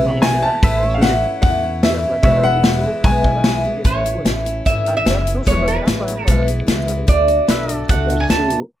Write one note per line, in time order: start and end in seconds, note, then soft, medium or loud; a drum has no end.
0.00 0.43 B1 medium
0.00 0.23 B3 medium
0.00 0.23 E4 medium
0.00 0.61 B4 medium
0.00 0.23 E5 loud
0.00 0.62 E5 medium
0.05 0.21 E3 soft
0.05 0.22 G#3 medium
0.22 0.43 E3 medium
0.22 0.43 G#3 medium
0.22 0.42 B3 medium
0.22 0.41 E4 medium
0.22 0.41 G#5 loud
0.22 snare loud
0.22 open hi-hat medium
0.42 0.62 E3 soft
0.42 0.63 G#3 medium
0.42 0.63 B3 medium
0.42 0.62 E4 medium
0.42 0.92 A5 loud
0.63 1.23 A1 loud
0.63 0.83 A2 medium
0.63 0.83 E3 loud
0.63 0.83 A3 loud
0.63 0.83 C#4 loud
0.63 0.81 E4 loud
0.63 0.88 B4 medium
0.63 2.23 E5 medium
0.63 kick loud
0.63 open hi-hat medium
0.83 1.02 A3 medium
0.83 1.03 C#4 medium
0.83 1.03 E4 medium
0.88 2.23 C#5 medium
0.94 1.02 F5 medium
1.01 1.23 E3 medium
1.01 1.23 A3 medium
1.01 1.23 C#4 medium
1.01 1.22 E4 medium
1.01 1.40 F#5 loud
1.01 snare loud
1.01 open hi-hat medium
1.23 1.42 A3 medium
1.23 1.42 C#4 medium
1.23 1.43 E4 medium
1.42 2.04 E2 medium
1.42 1.63 A2 medium
1.42 1.63 E3 medium
1.42 1.63 A3 loud
1.42 1.62 C#4 medium
1.42 1.61 E4 loud
1.42 1.80 F#5 loud
1.42 kick loud
1.42 open hi-hat soft
1.62 1.83 A3 soft
1.62 1.83 C#4 medium
1.62 1.83 E4 medium
1.83 2.03 E3 medium
1.83 2.04 A3 medium
1.83 2.03 C#4 medium
1.83 2.02 E4 medium
1.83 2.21 E5 medium
1.83 snare loud
1.83 open hi-hat medium
2.03 2.24 A3 soft
2.03 2.24 C#4 medium
2.03 2.23 E4 medium
2.23 2.84 E1 loud
2.23 2.44 E2 medium
2.23 2.44 B2 medium
2.23 2.44 E3 medium
2.23 2.44 G#3 medium
2.23 2.43 B3 loud
2.23 2.42 E4 medium
2.23 2.49 C#5 medium
2.23 2.44 E5 medium
2.23 3.84 E5 medium
2.23 kick loud
2.23 open hi-hat soft
2.43 2.62 E3 soft
2.43 2.63 G#3 medium
2.43 2.64 B3 medium
2.43 2.64 E4 medium
2.43 2.81 F#5 loud
2.49 3.84 B4 medium
2.63 2.84 E3 medium
2.63 2.84 G#3 medium
2.63 2.83 B3 medium
2.63 2.82 E4 medium
2.63 snare loud
2.63 open hi-hat medium
2.83 3.03 E3 medium
2.83 3.04 G#3 medium
2.83 3.04 B3 soft
2.83 3.04 E4 medium
3.04 3.65 B1 medium
3.04 3.24 E2 medium
3.04 3.25 B2 medium
3.04 3.25 E3 medium
3.04 3.24 G#3 medium
3.04 3.23 B3 loud
3.04 3.22 E4 medium
3.04 3.61 G#5 loud
3.04 kick loud
3.04 open hi-hat medium
3.23 3.43 E3 soft
3.23 3.43 G#3 soft
3.23 3.44 B3 medium
3.23 3.44 E4 medium
3.23 kick medium
3.44 3.65 E3 medium
3.44 3.64 G#3 medium
3.44 3.64 B3 medium
3.44 3.62 E4 medium
3.44 snare loud
3.44 open hi-hat medium
3.64 3.83 E3 medium
3.64 3.85 G#3 medium
3.64 3.85 B3 medium
3.64 3.84 E4 medium
3.84 4.15 A1 medium
3.84 4.05 A2 medium
3.84 4.05 E3 medium
3.84 4.05 A3 medium
3.84 4.05 C#4 medium
3.84 4.03 E4 medium
3.84 4.69 C#5 medium
3.84 kick loud
3.84 closed hi-hat medium
4.04 4.25 A3 soft
4.04 4.25 C#4 soft
4.04 4.25 E4 medium
4.04 closed hi-hat medium
4.25 4.60 A1 medium
4.25 4.45 E3 medium
4.25 4.46 A3 medium
4.25 4.46 C#4 medium
4.25 4.44 E4 medium
4.25 snare loud
4.25 closed hi-hat medium
4.45 4.65 A3 soft
4.45 4.65 C#4 medium
4.45 4.66 E4 medium
4.45 closed hi-hat medium
4.65 5.00 G#1 medium
4.65 4.86 A2 medium
4.65 4.86 E3 medium
4.65 4.86 A3 medium
4.65 4.85 C#4 medium
4.65 4.84 E4 medium
4.65 4.95 E5 medium
4.65 kick medium
4.65 closed hi-hat medium
4.85 5.05 A3 soft
4.85 5.06 C#4 soft
4.85 5.06 E4 soft
4.85 closed hi-hat soft
4.97 5.44 E5 medium
5.05 5.41 F#1 medium
5.05 5.26 E3 medium
5.05 5.26 A3 medium
5.05 5.26 C#4 medium
5.05 5.24 E4 medium
5.05 snare loud
5.05 closed hi-hat medium
5.25 5.46 A3 soft
5.25 5.47 C#4 soft
5.25 5.46 E4 soft
5.25 closed hi-hat medium
5.45 5.77 E1 medium
5.45 5.66 E2 medium
5.45 5.67 B2 medium
5.45 5.67 E3 medium
5.45 5.66 G#3 medium
5.45 5.66 B3 medium
5.45 5.65 E4 medium
5.45 5.68 C#5 medium
5.45 kick medium
5.45 closed hi-hat medium
5.66 5.84 E3 soft
5.66 5.85 G#3 soft
5.66 5.86 B3 soft
5.66 5.87 E4 medium
5.66 6.24 B4 medium
5.66 closed hi-hat medium
5.86 6.22 A1 medium
5.86 6.07 E3 medium
5.86 6.07 G#3 medium
5.86 6.06 B3 medium
5.86 6.05 E4 medium
5.86 snare loud
5.86 closed hi-hat medium
6.07 6.26 E3 soft
6.07 6.27 G#3 medium
6.07 6.27 B3 medium
6.07 6.27 E4 soft
6.07 closed hi-hat medium
6.24 6.47 E2 medium
6.24 6.48 B2 medium
6.24 6.48 E3 medium
6.24 6.44 A4 medium
6.24 kick medium
6.24 closed hi-hat medium
6.28 6.62 B1 medium
6.28 6.47 G#3 loud
6.28 6.46 B3 loud
6.28 6.45 E4 medium
6.46 6.65 E3 soft
6.46 6.66 G#3 soft
6.46 6.67 B3 medium
6.46 6.67 E4 soft
6.46 closed hi-hat medium
6.67 7.02 C#2 medium
6.67 6.88 E3 medium
6.67 6.87 G#3 medium
6.67 6.86 B3 medium
6.67 6.85 E4 medium
6.67 snare loud
6.67 closed hi-hat medium
6.86 7.06 E3 soft
6.86 7.07 G#3 medium
6.86 7.08 B3 medium
6.86 7.07 E4 medium
6.86 closed hi-hat medium
7.07 7.39 D2 medium
7.07 7.28 D3 medium
7.07 7.28 A3 medium
7.07 7.28 D4 medium
7.07 7.26 F#4 medium
7.07 7.92 D5 medium
7.07 kick medium
7.07 closed hi-hat medium
7.28 7.48 A3 soft
7.28 7.48 D4 soft
7.28 7.48 F#4 medium
7.28 closed hi-hat medium
7.47 7.83 B1 medium
7.47 7.69 D3 medium
7.47 7.69 A3 medium
7.47 7.68 D4 medium
7.47 7.67 F#4 medium
7.47 7.75 B4 medium
7.47 7.76 E5 medium
7.47 snare loud
7.47 closed hi-hat medium
7.68 7.88 A3 soft
7.68 7.88 D4 medium
7.68 7.89 F#4 medium
7.68 closed hi-hat medium
7.75 8.60 A4 medium
7.75 8.60 D5 medium
7.88 8.24 C#2 medium
7.88 8.09 D3 medium
7.88 8.10 A3 medium
7.88 8.08 D4 medium
7.88 8.07 F#4 medium
7.88 8.20 F#5 medium
7.88 kick loud
7.88 closed hi-hat medium
8.08 8.28 A3 soft
8.08 8.29 D4 soft
8.08 8.29 F#4 medium
8.08 closed hi-hat medium
8.20 8.25 G#5 medium
8.28 8.60 D2 medium
8.28 8.49 D3 medium
8.28 8.50 A3 medium
8.28 8.48 D4 medium
8.28 8.47 F#4 medium
8.28 8.59 A5 medium
8.28 snare loud
8.28 closed hi-hat medium
8.48 8.60 A3 soft
8.48 8.60 D4 soft
8.48 8.60 F#4 soft
8.48 closed hi-hat medium